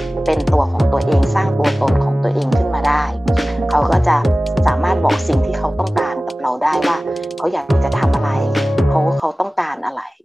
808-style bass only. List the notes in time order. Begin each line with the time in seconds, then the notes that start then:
Already playing: F1
0.37 F1
0.47 F2
0.80 C#2
1.01 C#3
1.12 C#2
1.23 G#2
1.88 C#3
2.52 A#1
3.06 C#2
3.17 A#1
3.28 A#1
3.82 A#1
3.93 A#2
4.25 G#1
4.57 G#1
4.68 D#2
5.00 G#2
5.17 D#2
5.33 G#1
5.76 G#2
7.70 C#2
7.92 C#3
8.03 C#2
8.13 G#2
8.78 C#3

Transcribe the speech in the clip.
เป็นตัวของตัวเองสร้างตัวตนของตัวเองขึ้นมาได้เขาก็จะสามารถบอกสิ่งที่เขาต้องการกับเราได้ว่าเขาอยากจะทำอะไรเขาเขาต้องการอะไร